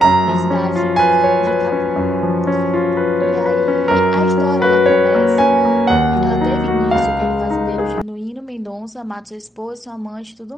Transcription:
\new Staff \with { instrumentName = "Grand piano" } { \time 4/4 \key cis \mixolydian \tempo 4 = 60 << { ais''4 gis''2~ gis''8 r8 | ais'8. b'16 cis''8 gis''8 fis''4 eis''4 | } \\ { fis,16 eis16 cis'16 eis'16 b'16 cis''16 b'16 cis'16 fis,16 eis16 cis'16 eis'16 b'16 cis''16 b'16 cis'16 | fis,16 fis16 cis'16 fis'16 cis'16 ais16 cis'16 ais16 dis,16 fis16 dis'16 fis'16 cis,16 gis16 dis'16 gis'16 | } >> }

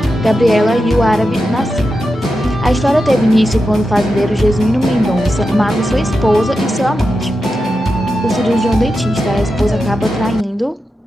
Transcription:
<<
  \new Staff \with { instrumentName = "Lead electric guitar" } { \time 4/4 \key e \minor \tempo 4 = 138 e'2. r8 g''16 d''16 | a'16 g''16 d''16 a'16 g'2 r4 | r2. r8 g''16 d''16 | a'16 g''16 d''16 a'16 g'2 r4 |
r4 a''2 dis''8 a''8 | g''8 e''2 r4. | }
  \new Staff \with { instrumentName = "Overdriven electric guitar" } { \clef bass \time 4/4 \key e \minor <a, e>8 <a, e>8 <a, fis>8 <a, e>8 <a, e>8 <a, e>8 <a, fis>8 <a, e>8 | <e, b,>8 <e, b,>8 <e, cis>8 <e, b,>8 <e, b,>8 <e, b,>8 <e, cis>8 <e, b,>8 | <e, b,>8 <e, b,>8 <e, cis>8 <e, b,>8 <e, b,>8 <e, b,>8 <e, cis>8 <e, b,>8 | <c g>8 <c g>8 <c a>8 <c g>8 <c g>8 <c g>8 <c a>8 <c g>8 |
<b, fis>8 <b, fis>8 <b, gis>8 <b, fis>8 <b, fis>8 <b, fis>8 <b, gis>8 <b, fis>8 | <e, b,>8 <e, b,>8 <e, cis>8 <e, b,>8 <e, b,>8 <e, b,>8 <e, cis>8 <e, b,>8 | }
  \new Staff \with { instrumentName = "Fingered electric bass" } { \clef bass \time 4/4 \key e \minor c4 a,4 g,4 f,4 | e,4 d,8 r8 e,4 c,4 | b,,4 c,4 d,4 b,,4 | c,4 d,4 e,4 g,8 r8 |
b,4 c4 a,4 f,4 | e,4 d,4 c,4 b,,4 | }
  \new DrumStaff \with { instrumentName = "Drums" } \drummode { \time 4/4 <hh bd>8 hh8 <hh sn>8 hh8 <hh bd>8 hh8 <hh sn>8 hh8 | <hh bd>8 hh8 <hh sn>8 <hh bd>8 <hh bd>8 hh8 <hh sn>8 hh16 sn16 | <hh bd>8 hh8 <hh sn>8 hh8 <hh bd>8 hh8 <hh sn>8 hh16 sn16 | <hh bd>8 hh8 <hh sn>8 <hh bd>8 <hh bd>8 hh8 <hh sn>8 hh8 |
<hh bd>8 hh8 <hh sn>8 hh8 <hh bd>8 hh8 <hh sn>8 hh16 sn16 | <hh bd>8 hh8 <hh sn>8 <hh bd>8 <hh bd>8 hh8 <hh sn>8 hh16 sn16 | }
>>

